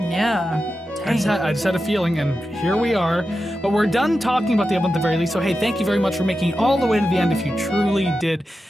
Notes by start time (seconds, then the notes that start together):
Already playing: E2 B3 D#4 F#4 B4 D#5
0.12 F#4 B4 F#5
0.16 D#4
0.29 B3 D#4 G#5
0.34 F#4 B4
0.49 B3 D#4 F#4 B4 F#5
0.68 B3 D#4 F#4 B4 E5
0.87 D#4 F#4 B4 C#5
1.04 E3 G#3 B3 E4 D#5
1.23 G#3 B3 E4 C#5
1.42 E3 G#3 B3 E4 B4
1.60 E3 G#3 B3 E4 E5
1.80 E3 G#3 B3 E4
1.98 G#3 B3 E4
2.16 B3 D#4 F#4 B4 D#5
2.34 D#4 F#4 B4
2.52 B3 D#4 F#4 B4 G#5
2.71 B3 D#4 F#4 B4 F#5
2.89 B3 D#4 F#4 B4 E5
3.08 D#4 F#4 B4 D#5
3.25 E3 G#3 B3 E4 E5
3.44 G#3 B3 E4
3.63 E3 G#3 B3 E4
3.83 E3 G#3 B3 E4
4.01 E3 G#3 B3 E4
4.19 G#3 B3 E4
4.38 E2 E3 G#3 B3 E4 E5
4.56 G#3 B3 E4 F#5
4.60 F#5
4.75 E3 G#3 B3 E4 G#5
4.79 G#5
4.93 E3 G#3 B3 E4 F#5
5.12 E3 G#3 B3 E4 E5
5.26 E4 C#5 D#5
5.32 G#3 B3 C#5
5.48 B3 D#4 F#4 B4 D#5
5.66 F#4 B4 C#5
5.70 D#4 C#5
5.86 B3 D#4 F#4 B4
6.03 B3 D#4 F#4 B4 D#5
6.21 B3 D#4 F#4 B4
6.40 D#4 F#4 B4
6.57 A3 C#4 E4 B4 E5
6.72 B4 G#5
6.77 C#4 E4 F#5
6.93 A3 C#4 E4 B4 G#5
7.12 A3 C#4 E4 B4 F#5
7.31 A3 C#4 E4 B4 E5
7.44 D#5
7.49 C#4 E4 B4 C#5
7.68 B3 D#4 F#4 B4 F#5
7.85 D#4 F#4 B4 D#5
8.03 B3 D#4 F#4 B4 F#5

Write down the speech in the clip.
Yeah, I just, had, I just had a feeling, and here we are. But we're done talking about the album at the very least. So, hey, thank you very much for making it all the way to the end. If you truly did,